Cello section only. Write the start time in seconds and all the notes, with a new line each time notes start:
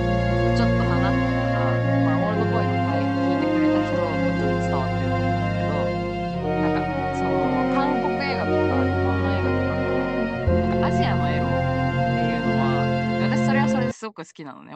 Already playing: G#3
0.31 A#3
0.81 C4
1.84 C#4
2.36 C4
2.88 C#4
3.38 D#4
3.89 C#4
4.40 C4
6.43 D#4
6.93 C#4
7.44 C4
7.95 A#3
8.46 D#4
8.70 C4
8.95 C#4
9.45 C4
10.21 A#3
10.46 A3
10.97 A#3
11.47 C4
11.96 A#3
12.45 A3